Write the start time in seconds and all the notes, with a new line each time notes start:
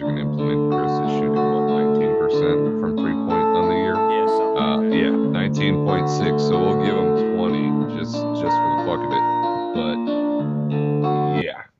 0.07 D2
0.39 D3
0.72 F#4
1.04 A3
1.36 F#4
1.68 A3
2.01 A2
2.33 D3
2.66 A2
2.98 C#4
3.30 A4
3.62 E4
3.95 A4
4.27 E4
4.59 A3
4.92 C#4
5.24 D2
5.56 D3
5.88 F#4
6.20 A3
6.53 F#4
6.85 A3
7.17 A2
7.49 D3
7.81 A#2
8.14 D4
8.46 A#4
8.78 F4
9.11 A#4
9.43 F4
9.75 A#3
10.07 D4
10.39 D2
10.72 D3
11.04 F#4
11.36 A3